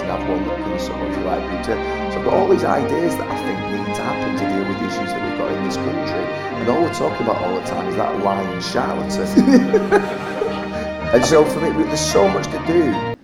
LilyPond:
<<
  \new Staff \with { instrumentName = "Violin section" } { \time 4/4 \key c \dorian \tempo 4 = 110 c''2 ees''4 g''4 | \key ees \major ees''8 ees''8 ees''8 ees''8 aes''8 aes''8 aes''8 aes''8 | f''8 f''8 f''8 f''8 ees''8 ees''8 ees''8 ees''8 | f''8 f''8 f''8 f''8 ees''8 ees''8 d''8 d''8 |
ees''8 ees''8 ees''8 ees''8 ees''8 ees''8 ees''8 ees''8 | ees''16 d''8 c''16 d''8 ees''8 f''16 d''8 ees''16 f''8 bes''8 | }
  \new Staff \with { instrumentName = "Viola section" } { \time 4/4 \key c \dorian ees'4 g'4 f'4 <ees' c''>4 | \key ees \major <ees' bes'>8 <ees' bes'>8 <ees' bes'>8 <ees' bes'>8 <ees' aes'>8 <ees' aes'>8 <ees' aes'>8 <ees' aes'>8 | <f' bes'>8 <f' bes'>8 <f' bes'>8 <f' bes'>8 <g' bes'>8 <g' bes'>8 <g' bes'>8 <g' bes'>8 | <f' c''>8 <f' c''>8 <f' c''>8 <f' c''>8 <f' c''>8 <f' c''>8 <f' bes'>8 <f' bes'>8 |
<ees' bes'>8 <ees' bes'>8 <ees' bes'>8 <ees' bes'>8 <ees' bes'>8 <ees' bes'>8 <ees' bes'>8 <ees' bes'>8 | ees'16 d'8 c'16 d'8 ees'8 f'16 d'8 ees'16 f'8 bes'8 | }
  \new Staff \with { instrumentName = "Violin section" } { \time 4/4 \key c \dorian ees'2 g'2~ | \key ees \major g'4 bes'4 aes'4 c''4 | f'2 g'2 | f'4 aes'4 g'4 f'4 |
g'2.~ g'8 r8 | ees'16 d'8 c'16 d'8 ees'8 f'16 d'8 ees'16 f'8 bes'8 | }
  \new Staff \with { instrumentName = "Cello section" } { \time 4/4 \key c \dorian ees'16 d'8 f'16 ees'16 c'8 d'16 c'16 c'8 bes16 \tuplet 3/2 { a4 g8 } | \key ees \major c'16 bes8 aes16 bes8 c'8 d'16 c'8 bes16 aes16 bes16 c'8 | d'16 c'8 bes16 c'8 d'8 ees'16 c'8 d'16 ees'16 f'16 g'8 | bes16 aes8 g16 aes8 bes8 c'16 a8 bes16 aes8 f8 |
g2. r4 | ees,16 d,8 c,16 d,8 ees,8 f,16 d,8 ees,16 f,8 bes,8 | }
  \new Staff \with { instrumentName = "Double bass section" } { \clef bass \time 4/4 \key c \dorian c,1 | \key ees \major g,,8 g,,8 g,,8 g,,8 aes,,8 aes,,8 aes,,8 aes,,8 | aes,,8 aes,,8 aes,,8 aes,,8 g,,8 g,,8 g,,8 g,,8 | aes,,8 aes,,8 aes,,8 aes,,8 a,,8 a,,8 bes,,8 bes,,8 |
ees,8 ees,8 ees,8 ees,8 ees,8 ees,8 ees,8 ees,8 | ees,16 d,8 r16 d,8 ees,8 f,,16 d,8 r16 f,,8 bes,,8 | }
>>